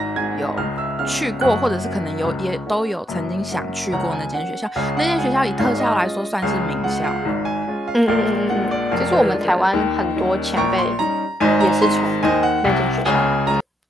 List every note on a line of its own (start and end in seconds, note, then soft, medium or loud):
0.00 0.59 G#1 medium
0.00 0.59 G#2 medium
0.00 0.15 A#5 medium
0.00 0.16 G#6 loud
0.00 0.16 A#6 loud
0.16 0.39 G#3 medium
0.16 0.39 C4 medium
0.16 0.39 F#4 medium
0.16 0.55 G#5 medium
0.16 0.58 G#6 loud
0.57 0.93 C#2 medium
0.57 0.93 C#3 medium
0.57 0.77 F5 medium
0.57 0.78 F6 medium
0.78 0.98 E5 medium
0.78 0.99 E6 medium
0.99 1.22 B3 soft
0.99 1.22 C#4 medium
0.99 1.23 G#4 medium
0.99 1.38 F5 medium
0.99 1.41 F6 medium
1.41 1.77 F#1 medium
1.41 1.77 F#2 medium
1.41 3.92 F#5 medium
1.41 4.31 C#6 medium
1.41 4.34 F#6 medium
1.84 2.07 A#3 soft
1.84 2.07 C#4 soft
1.84 2.07 F#4 soft
2.24 2.60 C#2 medium
2.24 2.60 C#3 medium
2.66 2.89 A#3 soft
2.66 2.90 C#4 soft
2.66 2.90 F#4 soft
3.08 3.44 F#1 medium
3.08 3.44 F#2 medium
3.51 3.74 A#3 medium
3.51 3.74 C#4 soft
3.51 3.74 F#4 soft
3.92 4.28 C#2 medium
3.92 4.28 C#3 medium
3.92 4.12 C#5 medium
3.92 4.12 F#5 medium
3.92 4.13 A#5 medium
4.12 4.34 G#5 medium
4.34 4.57 A#3 soft
4.34 4.57 C#4 soft
4.34 4.58 F#4 soft
4.34 4.76 F#5 medium
4.76 5.11 C#2 medium
4.76 5.11 C#3 medium
4.76 4.96 G#4 medium
4.76 4.96 C#5 medium
4.76 4.97 F5 loud
4.97 5.18 F#5 loud
5.18 5.41 G#3 medium
5.18 5.41 C#4 medium
5.18 5.41 F4 medium
5.18 5.60 G#5 loud
5.59 5.94 G#1 medium
5.59 5.95 G#2 medium
5.59 5.79 G#4 medium
5.59 5.79 C#5 medium
5.59 5.80 F5 loud
5.80 6.42 D#5 medium
6.01 6.24 G#3 medium
6.01 6.24 C#4 soft
6.01 6.24 F4 medium
6.42 6.78 C#2 medium
6.42 6.78 C#3 medium
6.42 6.82 G#4 medium
6.42 6.82 C#5 medium
6.42 6.84 F5 loud
6.84 7.07 G#3 medium
6.84 7.07 C#4 medium
6.84 7.08 F4 medium
6.84 7.05 F#5 medium
7.04 7.46 F5 loud
7.25 7.61 G#1 medium
7.25 7.61 G#2 medium
7.45 7.87 G#5 loud
7.68 7.90 G#3 medium
7.68 7.91 C#4 medium
7.68 7.91 F4 medium
7.88 8.07 F5 loud
8.08 8.44 A#1 medium
8.08 8.44 A#2 loud
8.08 8.48 A#4 medium
8.08 8.48 D5 medium
8.08 8.50 F5 loud
8.50 8.73 G#3 medium
8.50 8.73 D4 medium
8.50 8.73 F4 medium
8.50 8.71 F#5 loud
8.71 8.91 D5 loud
8.91 9.27 F1 medium
8.91 9.27 F2 medium
8.91 10.12 A#4 medium
8.91 10.12 D5 medium
8.91 10.16 F5 medium
9.33 9.56 G#3 medium
9.33 9.56 D4 medium
9.33 9.56 F4 medium
9.73 10.09 D#2 loud
9.73 10.09 D#3 loud
10.16 10.39 G3 medium
10.16 10.39 C#4 medium
10.16 10.39 D#4 medium
10.56 10.92 A#1 loud
10.56 10.92 A#2 loud
10.56 10.77 G5 medium
10.56 10.77 A#5 medium
10.56 10.78 C#6 loud
10.78 10.99 C6 loud
10.99 11.22 G3 medium
10.99 11.22 C#4 medium
10.99 11.22 D#4 medium
10.99 11.40 A#5 loud
11.40 11.75 G#1 loud
11.40 11.75 G#2 loud
11.40 11.60 C5 loud
11.40 11.60 D#5 loud
11.40 11.61 G#5 loud
11.61 11.81 A#5 loud
11.81 12.04 G#3 medium
11.81 12.05 C4 medium
11.81 12.05 D#4 medium
11.81 12.23 C6 loud
12.23 12.58 D#2 loud
12.23 12.58 D#3 loud
12.23 12.43 C5 loud
12.23 12.43 D#5 loud
12.23 12.44 G#5 loud
12.43 13.06 F#5 loud
12.64 12.98 C2 loud
12.64 12.98 C3 loud
13.05 13.41 C#2 loud
13.05 13.41 C#3 loud
13.05 13.45 C#5 loud
13.05 13.45 F5 medium
13.05 13.47 G#5 loud
13.47 13.61 G#3 medium
13.47 13.61 C#4 medium
13.47 13.61 F4 medium
13.47 13.61 A#5 loud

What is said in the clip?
有。去过，或者是可能有也都有曾经想去过那间学校。那间学校以特效来说算是名校了。嗯嗯嗯嗯嗯，其实我们台湾很多前辈也是从那间学校来的。